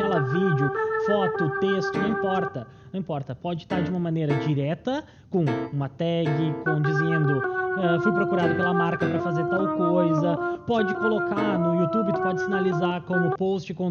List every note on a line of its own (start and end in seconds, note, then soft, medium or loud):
0.00 0.18 A4 loud
0.15 0.34 G4 medium
0.35 0.76 G4 medium
0.75 1.36 A4 loud
1.34 2.48 G4 medium
1.94 2.11 F2 medium
1.94 2.11 D#3 medium
1.94 2.11 A3 medium
1.94 2.11 D4 medium
3.70 3.87 F2 medium
3.70 3.87 D#3 medium
3.70 3.87 A3 medium
3.70 3.88 D4 medium
4.29 4.46 C3 medium
4.29 4.46 A#3 medium
4.29 4.46 E4 medium
4.29 4.47 A4 medium
5.47 5.64 C3 medium
5.47 5.64 A#3 medium
5.47 5.64 E4 medium
5.47 5.64 A4 medium
6.25 6.60 C3 medium
6.25 6.61 A#3 medium
6.25 6.61 E4 medium
6.25 6.61 A4 medium
6.66 6.74 F#4 loud
6.84 7.23 G4 loud
7.24 7.43 G4 loud
7.44 7.80 F#4 medium
7.83 8.37 F4 loud
8.41 8.58 G2 medium
8.41 8.59 F3 medium
8.41 8.59 B3 medium
8.41 8.59 E4 medium
8.41 8.96 G4 loud
9.00 9.17 G2 medium
9.00 9.18 F3 medium
9.00 9.18 B3 medium
9.00 9.18 E4 medium
9.00 9.07 G4 medium
9.16 9.19 E4 medium
9.20 9.56 F4 loud
9.59 10.20 D#4 loud
10.18 10.35 D4 medium
10.37 10.55 F4 medium
10.79 10.97 F#4 medium
10.95 11.32 F4 medium
11.37 11.53 C3 medium
11.37 11.54 A#3 medium
11.37 11.56 D#4 medium
11.37 11.54 E4 medium
11.37 11.54 A4 medium
11.55 12.16 E4 medium
12.14 12.55 F#4 medium
12.53 12.71 G4 loud
12.72 12.90 F4 medium
13.13 13.32 F#4 medium
13.32 13.36 G4 medium